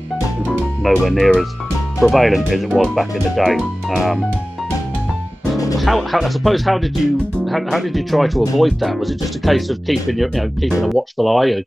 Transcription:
Already playing: upright bass D#2
0.11 upright piano F#5
0.20 upright bass A#1, upright piano A5, kick, snare, hi-hat pedal, ride
0.45 upright piano F#3 A#3 C#4 F4 B5, ride
0.58 upright bass C#2, upright piano A#5, kick, ride
0.85 upright piano B5
0.96 upright bass B1, kick, snare, hi-hat pedal, ride
1.00 upright piano D6
1.20 upright piano D#6, ride
1.33 upright bass A#1, upright piano E6, kick, ride
1.60 upright piano C#6
1.70 upright bass C#2, kick, snare, hi-hat pedal, ride
1.75 upright piano A#5
1.96 upright piano F#5, snare, ride
2.08 upright bass D#2, kick, ride
2.12 upright piano G5
2.33 upright piano D#5, snare
2.46 upright bass G2, kick, snare, hi-hat pedal, ride
2.70 upright piano A#3 B3 D#4 F#4, ride
2.83 upright bass G#2, upright piano B5, kick, ride
2.96 snare
3.08 upright piano D#5, snare
3.20 upright bass F2, kick, snare, hi-hat pedal, ride
3.25 upright piano F#5
3.45 upright piano A#3 B3 D#4 F#4 A#5, ride
3.58 upright bass F#2, upright piano B5, kick, ride
3.82 upright piano A#5, ride
3.95 upright bass G#2, upright piano G#5, kick, snare, hi-hat pedal, ride
4.22 upright piano F#5
4.32 upright bass F2, upright piano G#5, kick, ride
4.58 upright piano A#5
4.70 upright bass D#2, upright piano G5, kick, snare, hi-hat pedal, ride
4.81 upright bass C2
4.94 upright bass G#1, upright piano G#5, ride
5.08 upright bass F2, upright piano A5, kick
5.32 muted upright bass stroke
5.45 upright bass C#2, upright piano A3 C4 C#4 D#4, snare, hi-hat pedal
5.58 snare
5.70 snare
5.83 upright piano G#3 C4 C#4 D#4 F4, kick, crash
6.20 upright bass C3, snare, closed hi-hat
6.44 upright bass A2, closed hi-hat
6.58 upright bass A#2, closed hi-hat
6.82 upright bass C#3
6.95 upright bass F3, snare, closed hi-hat
7.19 upright bass G#3, closed hi-hat
7.32 upright bass F#3, upright piano F#3 A#3 C#4 D#4 F4, closed hi-hat
7.70 snare, closed hi-hat
7.94 upright bass F3
8.08 upright bass D#3, closed hi-hat
8.32 upright bass C#3
8.45 upright bass C3, snare, closed hi-hat
8.70 upright bass A#2, closed hi-hat
8.83 upright bass G#2, upright piano G#3 C4 C#4 D#4 F4, closed hi-hat
9.07 upright bass F2
9.20 upright bass D#2, snare, closed hi-hat
9.44 upright bass F#2, upright piano G#3 C4 C#4 D#4 F4, closed hi-hat
9.58 upright bass F2, closed hi-hat
9.95 snare, closed hi-hat
10.19 upright bass D#2
10.32 upright bass C#2, closed hi-hat
10.57 upright bass D#2
10.70 upright bass F2, snare, closed hi-hat

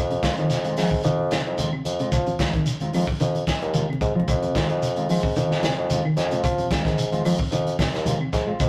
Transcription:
Already playing: bassoon F2
0.10 clean electric guitar C3, muted clean electric guitar stroke, closed hi-hat, high conga
0.22 clean electric guitar G#3 C4 F4, muted clean electric guitar stroke, kick, snare, closed hi-hat, high conga, claves, shekere
0.37 bassoon F2, clean electric guitar D#3, muted clean electric guitar stroke, closed hi-hat
0.50 snare, closed hi-hat, shekere
0.64 clean electric guitar D#3 G#3 C4 F4, closed hi-hat
0.77 bassoon G#2, clean electric guitar D#3 F3 G#3 C4 F4, snare, open hi-hat, claves, shekere
0.91 muted clean electric guitar stroke, kick, high conga
1.04 bassoon F2, clean electric guitar D#3, muted clean electric guitar stroke, closed hi-hat, shekere
1.19 muted clean electric guitar stroke
1.31 clean electric guitar C3, snare, closed hi-hat, high conga, claves, shekere
1.46 bassoon F2
1.58 clean electric guitar D#3 G#3 C4 F4, closed hi-hat, high conga, low conga, shekere
1.73 clean electric guitar C3, muted clean electric guitar stroke, claves
1.85 bassoon F2, muted clean electric guitar stroke, closed hi-hat, high conga, shekere
1.99 clean electric guitar C3 G#3 C4 F4, closed hi-hat
2.12 bassoon F3, kick, closed hi-hat, low conga, claves, shekere
2.26 clean electric guitar C3, muted clean electric guitar stroke, closed hi-hat, high conga
2.39 clean electric guitar D#3 G#3 C4 F4, kick, snare, closed hi-hat, high conga, claves, shekere
2.53 clean electric guitar D#3, muted clean electric guitar stroke, kick, closed hi-hat, high conga
2.66 closed hi-hat, shekere
2.80 clean electric guitar D#3 G#3 C4 F4, closed hi-hat, high conga
2.93 bassoon F2, clean electric guitar D#3 F3 G#3 C4 F4, open hi-hat, claves, shekere
3.07 muted clean electric guitar stroke, kick, high conga
3.20 bassoon F2, clean electric guitar D#3, muted clean electric guitar stroke, closed hi-hat, shekere
3.35 muted clean electric guitar stroke, closed hi-hat
3.47 bassoon F2, muted clean electric guitar stroke, kick, snare, closed hi-hat, high conga, claves, shekere
3.61 bassoon D#2, closed hi-hat
3.74 clean electric guitar D#3 G#3 F4, muted clean electric guitar stroke, closed hi-hat, high conga, shekere
3.89 clean electric guitar C3, muted clean electric guitar stroke, claves
3.93 high conga
4.01 bassoon G#2, muted clean electric guitar stroke, kick, closed hi-hat, low conga, shekere
4.11 low conga
4.15 bassoon F2, clean electric guitar F3 G#3 C4 F4
4.20 low conga
4.28 bassoon F2, kick, closed hi-hat, low conga, claves, shekere
4.42 clean electric guitar C3, muted clean electric guitar stroke, closed hi-hat, high conga
4.55 clean electric guitar D#3 G#3 F4, muted clean electric guitar stroke, kick, snare, closed hi-hat, high conga, claves, shekere
4.69 bassoon F2, muted clean electric guitar stroke, closed hi-hat
4.82 closed hi-hat, shekere
4.96 clean electric guitar D#3 G#3 C4 F4, closed hi-hat
5.09 bassoon G#2, clean electric guitar D#3 F3 G#3 C4 F4, open hi-hat, claves, shekere
5.23 muted clean electric guitar stroke, kick, high conga, low conga
5.36 bassoon F2, clean electric guitar D#3, muted clean electric guitar stroke, closed hi-hat, shekere
5.51 muted clean electric guitar stroke, snare
5.63 clean electric guitar C3, snare, closed hi-hat, high conga, claves, shekere
5.78 bassoon F2
5.90 clean electric guitar D#3 G#3 C4 F4, closed hi-hat, high conga, low conga, shekere
6.05 clean electric guitar D#3, muted clean electric guitar stroke, claves
6.16 bassoon F2, muted clean electric guitar stroke, snare, closed hi-hat, high conga, shekere
6.31 clean electric guitar C3 G#3 C4 F4, closed hi-hat
6.44 bassoon F3, kick, closed hi-hat, low conga, claves, shekere
6.58 clean electric guitar C3, muted clean electric guitar stroke, closed hi-hat, high conga
6.71 clean electric guitar D#3 G#3 C4 F4, kick, snare, closed hi-hat, high conga, claves, shekere
6.85 bassoon G#2, clean electric guitar D#3, muted clean electric guitar stroke, kick, snare, closed hi-hat, high conga
6.98 closed hi-hat, shekere
7.12 clean electric guitar D#3 G#3 C4 F4, closed hi-hat, high conga
7.25 bassoon F2, clean electric guitar D#3 F3 G#3 C4 F4, open hi-hat, claves, shekere
7.39 muted clean electric guitar stroke, kick, high conga, low conga
7.51 bassoon F2, clean electric guitar D#3, muted clean electric guitar stroke, closed hi-hat, shekere
7.66 muted clean electric guitar stroke, closed hi-hat
7.79 bassoon F2, clean electric guitar C3, muted clean electric guitar stroke, kick, snare, closed hi-hat, high conga, claves, shekere
7.93 bassoon D#2, snare, closed hi-hat
8.06 clean electric guitar D#3 G#3 C4 F4, closed hi-hat, high conga, low conga, shekere
8.21 clean electric guitar C3, muted clean electric guitar stroke, claves
8.33 bassoon G#2, muted clean electric guitar stroke, kick, snare, closed hi-hat, high conga, shekere
8.47 bassoon F2, clean electric guitar G#3 C4 F4
8.60 bassoon F2, kick, closed hi-hat, low conga, claves, shekere

